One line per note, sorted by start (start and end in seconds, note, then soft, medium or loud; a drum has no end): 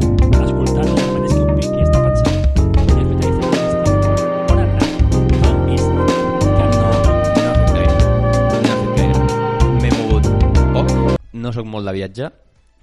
0.00 0.34 G1 medium
0.00 0.36 A#2 medium
0.00 0.35 G#3 medium
0.00 0.36 C4 medium
0.00 0.02 D4 medium
0.00 0.30 D4 medium
0.00 0.30 F4 medium
0.00 0.35 G#4 medium
0.00 muted clean electric guitar stroke soft
0.00 closed hi-hat medium
0.19 0.31 C4 medium
0.19 kick medium
0.19 closed hi-hat soft
0.32 0.94 C2 medium
0.32 0.75 C3 loud
0.32 0.75 G3 medium
0.32 0.48 A#3 medium
0.32 0.76 D4 loud
0.32 0.76 D#4 loud
0.32 0.76 F4 loud
0.32 0.76 A#4 loud
0.32 kick loud
0.32 closed hi-hat medium
0.67 0.80 C4 medium
0.67 0.88 A#4 medium
0.67 closed hi-hat medium
0.82 1.90 C3 medium
0.82 1.90 G3 medium
0.82 1.91 D4 medium
0.82 1.91 D#4 medium
0.82 1.91 F4 medium
0.82 1.92 G4 medium
0.82 snare soft
0.82 closed hi-hat soft
0.87 1.33 C5 medium
0.97 muted clean electric guitar stroke soft
0.97 snare medium
0.97 closed hi-hat medium
1.17 muted fingered electric bass stroke soft
1.30 1.59 D2 medium
1.30 1.44 D#4 medium
1.30 1.56 D5 medium
1.30 closed hi-hat medium
1.49 1.58 D#4 medium
1.56 1.65 D5 medium
1.62 2.58 D#5 loud
1.62 closed hi-hat medium
1.81 1.92 D#2 medium
1.93 2.11 C2 loud
1.93 2.08 F4 medium
1.93 kick medium
1.93 closed hi-hat soft
2.13 2.24 A#1 medium
2.25 2.43 F#1 medium
2.25 2.40 D#4 medium
2.25 snare loud
2.25 closed hi-hat medium
2.44 kick medium
2.55 2.86 F#1 medium
2.55 2.84 F#3 medium
2.55 2.85 C#4 medium
2.55 2.85 E4 medium
2.55 2.86 G#4 medium
2.55 2.86 A4 medium
2.55 muted clean electric guitar stroke soft
2.55 kick medium
2.55 closed hi-hat medium
2.74 2.86 C#4 medium
2.74 kick medium
2.74 snare soft
2.87 3.36 F1 medium
2.87 3.30 F3 loud
2.87 5.42 F3 medium
2.87 5.42 G#3 medium
2.87 3.04 A#3 medium
2.87 3.31 C4 medium
2.87 3.31 D#4 medium
2.87 5.42 D#4 medium
2.87 3.32 G4 medium
2.87 3.32 G#4 loud
2.87 10.51 G5 medium
2.87 kick loud
2.87 closed hi-hat medium
3.22 3.36 C4 medium
3.22 3.40 A#4 medium
3.22 closed hi-hat medium
3.38 4.46 F3 medium
3.38 4.46 C4 medium
3.38 4.46 D#4 medium
3.38 4.47 G4 medium
3.38 3.46 G#4 medium
3.38 3.57 C5 medium
3.38 muted fingered electric bass stroke soft
3.38 snare soft
3.48 4.51 A#4 medium
3.52 3.86 D#5 loud
3.52 muted clean electric guitar stroke soft
3.52 snare loud
3.52 closed hi-hat medium
3.72 muted fingered electric bass stroke soft
3.86 4.14 G1 medium
3.86 3.99 D#4 medium
3.86 5.09 D5 medium
3.86 closed hi-hat medium
4.02 4.14 D#4 medium
4.02 closed hi-hat soft
4.17 closed hi-hat medium
4.48 4.78 G1 loud
4.48 4.63 F4 medium
4.48 kick medium
4.48 closed hi-hat soft
4.80 4.96 D#4 medium
4.80 snare loud
4.80 closed hi-hat medium
4.99 5.12 G#1 medium
4.99 kick medium
5.11 5.42 C2 medium
5.11 5.40 F3 medium
5.11 5.40 C4 medium
5.11 5.40 D#4 medium
5.11 5.41 G4 medium
5.11 5.41 G#4 medium
5.11 muted clean electric guitar stroke soft
5.11 closed hi-hat medium
5.29 5.42 C4 medium
5.29 kick medium
5.29 snare soft
5.42 6.04 F1 loud
5.42 7.97 D#3 medium
5.42 5.86 F3 loud
5.42 7.97 A#3 medium
5.42 5.86 C4 medium
5.42 7.97 C4 medium
5.42 5.86 D4 loud
5.42 5.86 D#4 medium
5.42 5.87 G4 loud
5.42 5.87 A#4 loud
5.42 kick loud
5.42 closed hi-hat medium
5.47 5.60 A#3 medium
5.77 5.91 C4 medium
5.77 5.95 A#4 medium
5.77 closed hi-hat medium
5.93 7.01 F3 medium
5.93 7.01 C4 medium
5.93 7.02 D4 medium
5.93 7.02 D#4 medium
5.93 7.02 G4 medium
5.93 7.02 A#4 medium
5.98 6.46 C5 medium
6.08 muted clean electric guitar stroke soft
6.08 snare loud
6.08 closed hi-hat medium
6.28 muted fingered electric bass stroke soft
6.41 7.32 G1 medium
6.41 6.55 D#4 medium
6.41 7.06 D5 loud
6.41 closed hi-hat medium
6.60 6.69 D#4 medium
6.72 closed hi-hat medium
6.91 snare soft
7.04 7.19 F4 medium
7.04 7.73 D#5 loud
7.04 kick medium
7.04 closed hi-hat medium
7.24 closed hi-hat soft
7.35 7.51 D#4 medium
7.35 snare loud
7.35 closed hi-hat medium
7.55 7.67 A#1 medium
7.55 kick medium
7.67 8.00 F1 medium
7.67 7.95 F3 medium
7.67 7.96 C4 medium
7.67 7.96 D4 medium
7.67 7.96 D#4 medium
7.67 7.97 G4 medium
7.67 7.97 A#4 medium
7.67 muted clean electric guitar stroke soft
7.67 kick medium
7.67 closed hi-hat medium
7.72 8.20 D5 loud
7.85 7.97 C4 medium
7.85 kick medium
7.85 snare soft
7.85 closed hi-hat soft
7.98 8.47 A#1 medium
7.98 8.41 A#2 medium
7.98 10.53 D3 medium
7.98 8.42 G#3 medium
7.98 10.53 G#3 medium
7.98 8.14 A#3 medium
7.98 10.53 C4 medium
7.98 8.42 D4 medium
7.98 8.43 G4 medium
7.98 8.43 C5 medium
7.98 kick loud
7.98 closed hi-hat medium
8.22 8.62 D5 loud
8.33 8.46 C4 medium
8.33 closed hi-hat medium
8.49 9.56 A#2 medium
8.49 9.57 G#3 medium
8.49 9.57 D4 medium
8.49 9.58 G4 medium
8.49 9.58 A#4 medium
8.49 muted fingered electric bass stroke medium
8.49 snare soft
8.49 closed hi-hat soft
8.64 8.83 C5 medium
8.64 muted clean electric guitar stroke soft
8.64 snare loud
8.64 closed hi-hat medium
8.83 8.99 C5 medium
8.83 muted fingered electric bass stroke soft
8.97 9.25 C2 loud
8.97 9.11 D4 medium
8.97 10.24 A#4 medium
8.97 closed hi-hat medium
9.14 9.24 D4 medium
9.14 closed hi-hat soft
9.29 closed hi-hat medium
9.60 9.89 C2 medium
9.60 9.74 F4 medium
9.60 kick medium
9.60 closed hi-hat medium
9.80 closed hi-hat soft
9.91 10.06 D4 medium
9.91 snare loud
9.91 closed hi-hat medium
10.10 10.23 D2 medium
10.10 kick medium
10.23 10.56 G1 medium
10.23 10.51 A#2 medium
10.23 10.51 G#3 medium
10.23 10.52 D4 medium
10.23 10.52 G4 medium
10.23 10.53 A#4 medium
10.23 muted clean electric guitar stroke soft
10.23 closed hi-hat medium
10.41 10.52 C4 medium
10.41 kick medium
10.54 11.15 C2 medium
10.54 10.97 C3 loud
10.54 11.16 F3 medium
10.54 10.97 G3 medium
10.54 11.16 A#3 medium
10.54 10.70 A#3 medium
10.54 10.97 D4 loud
10.54 10.98 D#4 loud
10.54 11.16 F4 medium
10.54 10.98 F4 loud
10.54 10.98 A#4 loud
10.54 11.16 D5 medium
10.54 kick loud
10.54 closed hi-hat medium
10.85 11.02 C4 medium
10.85 11.08 A#4 medium
10.85 10.90 C5 medium
10.85 closed hi-hat medium
11.05 11.16 C3 medium
11.05 11.16 G3 medium
11.05 11.16 D4 medium
11.05 11.16 D#4 medium
11.05 11.16 F4 medium
11.05 11.12 A#4 medium
11.05 11.16 C5 loud
11.05 snare soft